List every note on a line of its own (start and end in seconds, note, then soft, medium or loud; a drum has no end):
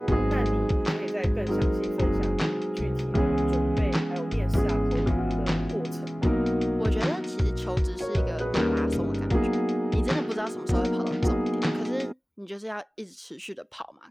0.00 0.08 F#3 medium
0.00 0.10 A#3 medium
0.00 0.10 B3 medium
0.00 0.10 D#4 medium
0.00 0.10 G#4 medium
0.00 0.30 B4 medium
0.00 0.10 D#5 medium
0.08 0.62 G#1 loud
0.08 1.27 F#3 medium
0.08 1.27 G#3 medium
0.08 0.17 B3 medium
0.08 1.28 D#4 medium
0.08 1.29 G#4 loud
0.08 kick medium
0.08 closed hi-hat medium
0.16 1.31 C4 medium
0.31 closed hi-hat soft
0.46 closed hi-hat medium
0.69 kick medium
0.69 closed hi-hat medium
0.85 snare medium
0.85 clap medium
0.85 closed hi-hat medium
1.08 closed hi-hat medium
1.24 1.58 G#1 medium
1.24 kick medium
1.24 closed hi-hat medium
1.47 1.95 F#3 medium
1.47 1.95 G#3 medium
1.47 1.96 C4 medium
1.47 1.96 D#4 medium
1.47 closed hi-hat soft
1.51 1.97 A#4 medium
1.62 kick loud
1.62 closed hi-hat medium
1.84 muted upright bass stroke soft
1.84 closed hi-hat soft
1.98 2.34 F#1 medium
1.98 3.03 F#3 medium
1.98 3.04 G#3 medium
1.98 3.04 C4 medium
1.98 3.05 D#4 medium
1.98 kick medium
1.98 closed hi-hat medium
2.02 3.05 G#4 medium
2.23 closed hi-hat soft
2.39 snare loud
2.39 clap medium
2.39 closed hi-hat medium
2.62 closed hi-hat soft
2.77 3.11 C2 medium
2.77 closed hi-hat medium
2.99 closed hi-hat soft
3.14 4.34 E3 medium
3.14 4.34 G#3 loud
3.14 4.35 B3 medium
3.14 4.35 C#4 medium
3.14 4.35 G#4 loud
3.14 kick medium
3.14 closed hi-hat medium
3.38 closed hi-hat soft
3.53 closed hi-hat medium
3.77 kick medium
3.77 closed hi-hat soft
3.93 snare medium
3.93 clap medium
3.93 closed hi-hat medium
4.16 closed hi-hat medium
4.31 5.66 G#1 medium
4.31 closed hi-hat medium
4.54 5.02 E3 medium
4.54 5.03 G#3 medium
4.54 5.03 B3 medium
4.54 5.04 C#4 medium
4.54 5.04 G#4 medium
4.54 kick medium
4.54 closed hi-hat soft
4.69 closed hi-hat medium
4.91 closed hi-hat soft
4.95 snare soft
5.06 6.11 E3 medium
5.06 6.12 G#3 medium
5.06 6.12 B3 medium
5.06 6.13 C#4 medium
5.06 5.17 F4 medium
5.06 kick medium
5.06 closed hi-hat medium
5.16 6.17 F#4 medium
5.31 closed hi-hat soft
5.46 snare loud
5.46 clap medium
5.46 closed hi-hat medium
5.69 closed hi-hat soft
5.85 closed hi-hat medium
6.07 closed hi-hat soft
6.22 6.77 B1 medium
6.22 7.42 F#3 loud
6.22 7.42 A#3 medium
6.22 7.43 B3 medium
6.22 7.43 D#4 medium
6.22 kick loud
6.22 closed hi-hat medium
6.26 7.40 A#4 loud
6.46 closed hi-hat soft
6.61 closed hi-hat medium
6.85 kick medium
6.85 closed hi-hat medium
7.01 snare loud
7.01 clap medium
7.01 closed hi-hat medium
7.24 closed hi-hat soft
7.39 7.73 B1 medium
7.39 kick medium
7.39 closed hi-hat medium
7.62 closed hi-hat soft
7.77 kick loud
7.77 closed hi-hat medium
7.99 8.15 A#4 medium
7.99 8.15 C#5 medium
7.99 muted upright bass stroke soft
7.99 closed hi-hat soft
8.15 8.49 A#1 medium
8.15 8.38 B4 medium
8.15 8.38 D#5 medium
8.15 kick medium
8.15 closed hi-hat medium
8.39 8.76 G#4 medium
8.39 8.76 B4 medium
8.39 closed hi-hat soft
8.54 8.95 D#2 medium
8.54 9.23 G3 medium
8.54 9.24 A#3 medium
8.54 9.24 C#4 medium
8.54 9.25 D#4 medium
8.54 snare loud
8.54 clap medium
8.54 closed hi-hat medium
8.58 9.25 A#4 loud
8.77 closed hi-hat soft
8.92 9.27 G1 medium
8.92 closed hi-hat medium
9.14 closed hi-hat soft
9.30 10.50 F#3 medium
9.30 10.50 A#3 medium
9.30 10.51 B3 medium
9.30 10.51 D#4 medium
9.30 kick medium
9.30 closed hi-hat medium
9.35 10.52 G#4 loud
9.53 closed hi-hat soft
9.69 closed hi-hat medium
9.92 kick medium
9.92 closed hi-hat soft
10.08 snare loud
10.08 clap medium
10.08 closed hi-hat medium
10.31 closed hi-hat medium
10.47 closed hi-hat medium
10.69 11.18 F#3 medium
10.69 11.18 A#3 medium
10.69 11.19 B3 medium
10.69 11.19 D#4 medium
10.69 11.20 A#4 medium
10.69 kick medium
10.69 closed hi-hat soft
10.85 closed hi-hat medium
11.07 closed hi-hat medium
11.11 snare soft
11.22 12.13 F#3 medium
11.22 12.13 A#3 medium
11.22 12.13 B3 medium
11.22 12.13 D#4 medium
11.22 kick medium
11.22 closed hi-hat medium
11.26 12.13 G#4 medium
11.46 closed hi-hat soft
11.62 snare loud
11.62 clap medium
11.62 closed hi-hat medium
11.85 closed hi-hat soft
12.00 closed hi-hat medium